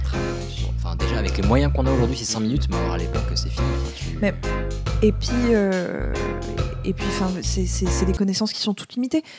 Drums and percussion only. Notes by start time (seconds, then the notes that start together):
0.13 open hi-hat
0.41 closed hi-hat
0.57 closed hi-hat
1.00 closed hi-hat
1.27 cross-stick, closed hi-hat
1.42 kick, cross-stick, closed hi-hat
1.86 open hi-hat
2.12 closed hi-hat
2.29 closed hi-hat
2.72 closed hi-hat
2.99 closed hi-hat
3.14 kick, cross-stick, closed hi-hat
3.57 cross-stick, open hi-hat
3.85 closed hi-hat
4.01 closed hi-hat
4.43 closed hi-hat
4.70 closed hi-hat
4.86 kick, cross-stick, closed hi-hat
5.30 open hi-hat
5.55 closed hi-hat
5.72 closed hi-hat
6.15 closed hi-hat
6.42 closed hi-hat
6.58 kick, cross-stick, closed hi-hat
7.00 open hi-hat
7.28 closed hi-hat
7.43 closed hi-hat
7.86 closed hi-hat
8.13 closed hi-hat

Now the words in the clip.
La vache. Bon, enfin, déjà, avec les moyens qu'on a aujourd'hui, c'est 5 minutes, mais alors à l'époque, c'est fini. Enfin, tu... Mais- Et puis, euh, et- puis, enfin, c'est- c'est c'est des connaissances qui sont toutes limitées.